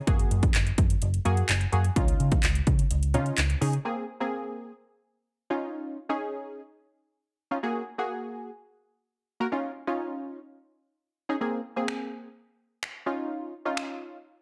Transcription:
0.07 F#1 A#3 F#4 G#4, kick, closed hi-hat
0.19 closed hi-hat
0.31 F#2, closed hi-hat
0.43 kick, closed hi-hat
0.55 F#1, clap, closed hi-hat
0.67 closed hi-hat
0.78 F#2, kick, closed hi-hat
0.90 closed hi-hat
1.02 F#1, closed hi-hat
1.14 closed hi-hat
1.25 F#2 A#3 F#4 G#4, closed hi-hat
1.37 closed hi-hat
1.49 F#1, clap, closed hi-hat
1.61 closed hi-hat
1.72 F#2 A#3 F#4 G#4, closed hi-hat
1.84 closed hi-hat
1.96 C#2 C#4 D#4 F4, kick, closed hi-hat
2.08 closed hi-hat
2.20 C#3, closed hi-hat
2.32 kick, closed hi-hat
2.43 C#2, clap, closed hi-hat
2.55 closed hi-hat
2.67 C#3, kick, closed hi-hat
2.79 closed hi-hat
2.91 C#2, closed hi-hat
3.03 closed hi-hat
3.14 C#3 C#4 D#4 F4, closed hi-hat
3.26 closed hi-hat
3.38 C#2, clap, closed hi-hat
3.50 closed hi-hat
3.61 C#3 C#4 D#4 G#4, open hi-hat
3.73 closed hi-hat
3.85 A#3 C4 G#4
4.20 A#3 C4 G#4
5.50 C#4 D#4 F4
6.09 C#4 D#4 G#4
7.51 C#4 D#4 F4
7.63 A#3 F#4 G#4
7.98 A#3 F#4 G#4
9.40 A#3 F#4 A#4
9.52 C#4 D#4 F4
9.87 C#4 D#4 F4
11.29 C#4 D#4 G#4
11.41 A#3 C4 G#4
11.76 A#3 C4 G#4
11.88 finger snap
12.83 finger snap
13.06 C#4 D#4 F4
13.65 C#4 D#4 F4
13.77 finger snap

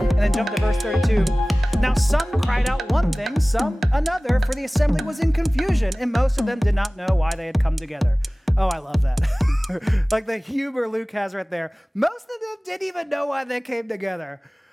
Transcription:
Already playing: F4 C5 G5
0.00 F1 G#5
0.10 kick
0.24 F1
0.34 closed hi-hat, high tom
0.47 percussion blips
0.57 finger snap, kick
0.80 closed hi-hat
0.94 F2
1.03 kick, high tom, percussion blips
1.17 F1, mid tom
1.27 F1, closed hi-hat
1.50 finger snap, kick
1.63 percussion blips
1.73 D#1, kick, closed hi-hat, high tom
1.87 F1
1.97 kick
2.10 F1
2.20 closed hi-hat, percussion blips
2.33 F2
2.43 finger snap, kick, high tom
2.56 F1
2.66 D#1, closed hi-hat
2.80 percussion blips
2.90 kick, high tom
3.03 mid tom
3.13 closed hi-hat
3.26 percussion blips
3.36 kick
3.59 closed hi-hat, high tom
3.83 kick, percussion blips
4.06 closed hi-hat
4.29 kick, high tom
4.42 percussion blips
4.52 closed hi-hat
4.76 kick
4.89 mid tom
4.99 closed hi-hat, high tom, percussion blips
5.22 kick
5.45 kick, closed hi-hat
5.59 percussion blips
5.69 kick, high tom
5.92 closed hi-hat
6.15 kick, percussion blips
6.38 closed hi-hat, high tom
6.62 kick
6.85 closed hi-hat
7.08 kick
7.31 closed hi-hat
7.55 kick
7.78 closed hi-hat
8.01 kick
8.25 closed hi-hat
8.48 kick
8.71 closed hi-hat
8.94 kick
9.17 kick, closed hi-hat
9.41 kick
9.64 closed hi-hat
9.87 kick
10.11 closed hi-hat

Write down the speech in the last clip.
And then jump to verse 32. Now some cried out one thing, some another, for the assembly was in confusion, and most of them did not know why they had come together. Oh, I love that. like the humor Luke has right there. Most of them didn't even know why they came together.